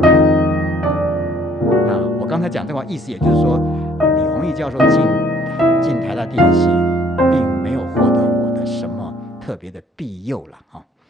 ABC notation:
X:1
M:4/4
L:1/8
Q:"Swing" 1/4=76
K:Fdor
V:1 name="Upright piano"
[Ee]2 [Dd]4 z2 | z2 [Ee]2 [^D^d]2 [=E=e]2 | [Ff]2 [Cc]2 [Dd]3 z |]
V:2 name="Upright piano" clef=bass
[F,,E,F,A,]4 [B,,A,B,D^F]4 | [E,,E,G,F]4 [C,=E,^G,B,C]4 | [F,,F,A,E]4 [B,,A,C]4 |]